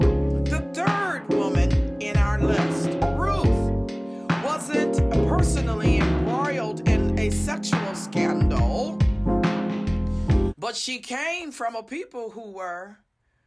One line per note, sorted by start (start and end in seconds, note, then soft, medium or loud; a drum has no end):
0.00 0.58 C#2 loud
0.00 0.80 F3 medium
0.00 0.81 C4 medium
0.00 0.81 C#4 medium
0.00 0.81 D#4 medium
0.00 0.82 G#4 medium
0.00 kick loud
0.00 closed hi-hat medium
0.46 closed hi-hat medium
0.87 snare loud
0.87 clap medium
0.87 closed hi-hat medium
1.29 1.98 F3 medium
1.29 1.99 C4 medium
1.29 1.99 C#4 medium
1.29 2.00 D#4 medium
1.29 2.00 G#4 medium
1.29 closed hi-hat medium
1.55 1.70 A#1 medium
1.55 kick medium
1.71 kick medium
1.71 closed hi-hat medium
2.14 2.51 C2 medium
2.14 kick medium
2.14 closed hi-hat medium
2.40 2.46 E3 medium
2.40 3.03 C4 medium
2.40 3.03 C#4 medium
2.40 3.04 D#4 medium
2.40 2.60 G#4 medium
2.47 3.06 F3 medium
2.58 snare medium
2.58 clap medium
2.58 closed hi-hat medium
2.83 3.01 F4 medium
2.83 3.00 C#5 medium
2.83 snare soft
3.01 3.37 F#1 medium
3.01 3.26 G#4 medium
3.01 3.25 F5 medium
3.01 closed hi-hat medium
3.26 3.67 G4 soft
3.26 3.67 D#5 medium
3.42 3.80 G1 loud
3.42 4.23 G3 medium
3.42 4.24 A#3 medium
3.42 4.24 C#4 medium
3.42 4.24 F4 medium
3.42 4.25 A4 medium
3.42 kick medium
3.42 closed hi-hat medium
3.89 closed hi-hat medium
4.30 snare loud
4.30 clap medium
4.30 closed hi-hat medium
4.72 5.15 G3 medium
4.72 5.13 A#3 medium
4.72 5.16 C#4 medium
4.72 5.17 F4 medium
4.72 5.17 A#4 medium
4.72 closed hi-hat medium
4.98 kick medium
5.13 5.72 C2 loud
5.13 5.68 E3 loud
5.13 5.68 A#3 medium
5.13 5.68 C4 medium
5.13 5.69 D#4 medium
5.13 5.69 G#4 medium
5.13 closed hi-hat medium
5.39 kick medium
5.57 closed hi-hat medium
5.82 6.20 C#2 medium
5.82 5.88 D#3 medium
5.82 6.45 A#3 medium
5.82 6.46 C4 medium
5.82 6.46 D#4 medium
5.82 6.46 F#4 medium
5.82 kick loud
5.88 6.48 E3 medium
6.01 snare loud
6.01 clap medium
6.01 closed hi-hat medium
6.27 snare soft
6.45 closed hi-hat medium
6.86 7.44 F1 loud
6.86 7.66 F3 medium
6.86 7.67 G#3 medium
6.86 7.67 C4 medium
6.86 7.68 D#4 medium
6.86 7.68 G4 medium
6.86 kick medium
6.86 closed hi-hat medium
7.32 closed hi-hat medium
7.73 snare loud
7.73 clap medium
7.73 closed hi-hat medium
8.15 8.84 F3 medium
8.15 8.85 G#3 medium
8.15 8.85 C4 medium
8.15 8.85 D#4 medium
8.15 8.86 F4 medium
8.15 closed hi-hat medium
8.41 8.56 F1 medium
8.41 kick medium
8.57 kick medium
8.57 closed hi-hat medium
9.00 9.37 G1 medium
9.00 kick loud
9.00 closed hi-hat medium
9.26 9.88 F3 medium
9.26 9.89 G#3 medium
9.26 9.89 C4 medium
9.26 9.89 D#4 medium
9.26 9.90 F4 medium
9.44 snare loud
9.44 clap medium
9.44 closed hi-hat medium
9.70 snare soft
9.87 10.23 E1 medium
9.87 closed hi-hat medium
10.28 10.54 F1 medium
10.28 10.54 F3 medium
10.28 10.54 G#3 medium
10.28 10.54 C4 medium
10.28 10.54 D#4 medium
10.28 10.54 G4 medium
10.28 kick medium
10.28 closed hi-hat medium